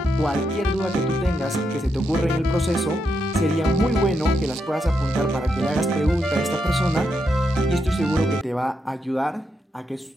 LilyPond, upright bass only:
\new Staff \with { instrumentName = "Upright bass" } { \clef bass \time 4/4 \key c \major \tempo 4 = 200 c,8 e,4. g,4 c,4 | f,8 a,4. c,4 c,4 | c,8 e,4. g,4 g,4 | c,8 c,8 c,8 r8 c,8 r4. |
c,2 g,4 g,4 | f,2 c,4 r4 | c,2 g,4 g,4 | }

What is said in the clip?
Cualquier duda que tú tengas que se te ocurra en el proceso, sería muy bueno que las puedas apuntar para que le hagas pregunta a esta persona y estoy seguro que te va a ayudar a que